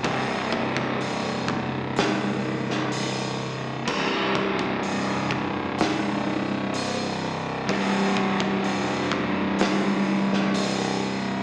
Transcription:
<<
  \new Staff \with { instrumentName = "Distorted electric guitar" } { \clef bass \time 4/4 \key c \minor \tempo 4 = 63 <c, g, c>1 | <c, g, c>1 | <c, g, c>1 | }
  \new Staff \with { instrumentName = "Fingered electric bass" } { \clef bass \time 4/4 \key c \minor c,,4 f,,4 g,,4 ees,,4 | c,,4 f,,4 ees,,4 c,,4 | c,,4 f,,4 g,,4 ees,,4 | }
  \new DrumStaff \with { instrumentName = "Drums" } \drummode { \time 4/4 <hho bd>8 bd16 bd16 hho8 bd8 <hho sn>8. sn16 hho4 | <cymc bd>8 bd16 bd16 hho8 bd8 <hho sn>4 hho4 | <hho bd>8 bd16 bd16 hho8 bd8 <hho sn>8. sn16 hho4 | }
>>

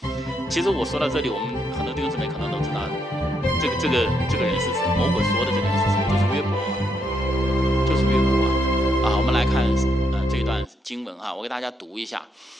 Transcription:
<<
  \new Staff \with { instrumentName = "Violin section" } { \time 4/4 \key c \major \tempo 4 = 136 c'''8 b''8 a''8. g''16 c'''8 b''8 a''8 g''8 | g''8 a''8 g''8 f''8 g''4. r8 | c'''8 b''8 a''8. g''16 c'''8 b''8 a''8 b''8 | c'''8. b''16 a''8. g''16 f''8 g''8 b''4 |
c'''1~ | c'''1 | }
  \new Staff \with { instrumentName = "Viola section" } { \time 4/4 \key c \major e''4 c''4 a'2 | g'2 b'4 d''4 | c''2 a'4 d''4 | c''4 e''4 d''4 b'8 r8 |
<g e'>1~ | <g e'>1 | }
  \new Staff \with { instrumentName = "Violin section" } { \time 4/4 \key c \major c''8 b'8 a'8. g'16 c''8 b'8 a'8 g'8 | g'8 a'8 g'8 f'8 g'4. r8 | c''8 b'8 a'8. g'16 c''8 b'8 a'8 b'8 | c''8. b'16 a'8. g'16 f'8 g'8 b'4 |
c''1~ | c''1 | }
  \new Staff \with { instrumentName = "Cello section" } { \clef bass \time 4/4 \key c \major c16 c16 c16 c16 c16 c16 c16 c16 c16 c16 c16 c16 r16 c16 c16 c16 | d16 d16 d16 d16 d16 d16 d16 d16 d16 d16 d16 d16 r16 d16 d16 d16 | e,16 e,16 e,16 e,16 e,16 e,16 e,16 e,16 f,16 f,16 f,16 f,16 r16 f,16 f,16 f,16 | g,16 g,16 g,16 g,16 g,16 g,16 g,16 g,16 g,16 g,16 g,16 g,16 r16 g,16 g,16 g,16 |
c,1~ | c,1 | }
  \new Staff \with { instrumentName = "Double bass section" } { \clef bass \time 4/4 \key c \major c,16 r16 c,16 r16 c,16 r16 c,16 r16 c,16 r16 c,16 r8. c,16 r16 | d,16 r16 d,16 r16 d,16 r16 d,16 r16 d,16 r16 d,16 r8. d,16 r16 | e,,16 r16 e,,16 r16 e,,16 r16 e,,16 r16 f,,16 r16 f,,16 r8. f,,16 r16 | g,,16 r16 g,,16 r16 g,,16 r16 g,,16 r16 g,,16 r16 g,,16 r8. g,,16 r16 |
c,1~ | c,1 | }
>>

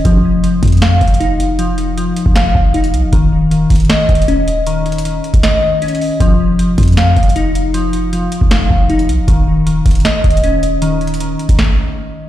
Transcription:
<<
  \new Staff \with { instrumentName = "Synth keys" } { \clef bass \time 4/4 \key des \lydian \tempo 4 = 156 f4 f4 f''4 ees'4 | f4 f4 f''4 ees'4 | ees4 ees4 ees''4 des'4 | ees4 ees4 ees''4 des'4 |
f4 f4 f''4 ees'4 | f4 f4 f''4 ees'4 | ees4 ees4 ees''4 des'4 | ees4 ees2. | }
  \new Staff \with { instrumentName = "808-style bass" } { \clef bass \time 4/4 \key des \lydian f,,4. f,4 f,,4.~ | f,,4. r16 f,,8. f,,4 c,16 f,,16 | ees,,4. ees,,8 r8 ees,,4.~ | ees,,4. r16 ees,,16 r2 |
f,,4. f,4 f,,4.~ | f,,4. r16 f,,8. f,,4 c,16 f,,16 | ees,,4. ees,,8 r8 ees,,4.~ | ees,,4. r16 ees,,16 r2 | }
  \new DrumStaff \with { instrumentName = "Drums" } \drummode { \time 4/4 <hh bd>4 hh8 <hh hho bd>32 hh32 hh32 hh32 \tuplet 3/2 { <hh sn>16 r16 r16 <hh bd>16 hh16 hh16 } hh8 hh8 | hh8 hh8 hh8 hh16 bd16 <hh sn>8 bd8 hh16 hh16 hh8 | <hh bd>4 hh8 <hh hho bd>32 hh32 hh32 hh32 \tuplet 3/2 { <hh sn>16 r16 r16 <hh bd>16 hh16 hh16 } hh8 hh8 | \tuplet 3/2 { hh16 r16 r16 hh16 hh16 hh16 } hh8 hh16 <hh bd>16 <hh sn>4 \tuplet 3/2 { hh16 hh16 hh16 hho16 r16 r16 } |
<hh bd>4 hh8 <hh hho bd>32 hh32 hh32 hh32 \tuplet 3/2 { <hh sn>16 r16 r16 <hh bd>16 hh16 hh16 } hh8 hh8 | hh8 hh8 hh8 hh16 bd16 <hh sn>8 bd8 hh16 hh16 hh8 | <hh bd>4 hh8 <hh hho bd>32 hh32 hh32 hh32 \tuplet 3/2 { <hh sn>16 r16 r16 <hh bd>16 hh16 hh16 } hh8 hh8 | \tuplet 3/2 { hh16 r16 r16 hh16 hh16 hh16 } hh8 hh16 <hh bd>16 <bd sn>4 r4 | }
>>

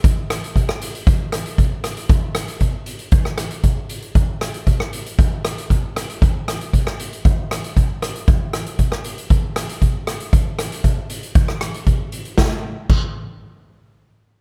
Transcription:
\new DrumStaff \with { instrumentName = "Drums" } \drummode { \time 4/4 \tempo 4 = 117 <hh bd>8 <hh ss>16 hh16 <hh bd>16 ss16 hh16 hh16 <hh bd>8 <hh ss>16 hh16 <hh bd>8 <hh ss>16 hh16 | <hh bd>8 <hh ss>16 hh16 <hh bd>8 hh16 hh16 <hh bd>16 ss16 <hh ss>16 hh16 <hh bd>8 hh16 hh16 | <hh bd>8 <hh ss>16 hh16 <hh bd>16 ss16 hh16 hh16 <hh bd>8 <hh ss>16 hh16 <hh bd>8 <hh ss>16 hh16 | <hh bd>8 <hh ss>16 hh16 <hh bd>16 ss16 hh16 hh16 <hh bd>8 <hh ss>16 hh16 <hh bd>8 <hh ss>16 hh16 |
<hh bd>8 <hh ss>16 hh16 <hh bd>16 ss16 hh16 hh16 <hh bd>8 <hh ss>16 hh16 <hh bd>8 <hh ss>16 hh16 | <hh bd>8 <hh ss>16 hh16 <hh bd>8 hh16 hh16 <hh bd>16 ss16 <hh ss>16 hh16 <hh bd>8 hh16 hh16 | <bd sn>4 <cymc bd>4 r4 r4 | }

